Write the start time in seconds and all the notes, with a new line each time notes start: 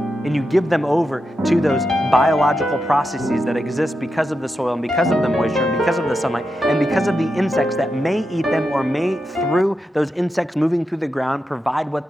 Already playing: A#2 G#3 C4 D4 G4 G5
1.39 G2 F3 B3
1.44 D#4
1.69 F5
1.90 G5
2.15 E5
2.38 F5
2.60 B4
3.19 C3
3.23 G3 A#3
3.30 D#4
4.89 F5
5.02 F2 D#3
5.09 A3 D#5
5.13 F#3
5.33 C#5
5.55 C5
5.79 A#4
6.03 A4
6.62 D4 F4 G#4 D5
6.90 A#2 G#3 C4 D4 G5
7.53 C4 G#4 C5
8.44 D4 G#4 D5
9.35 F4 F5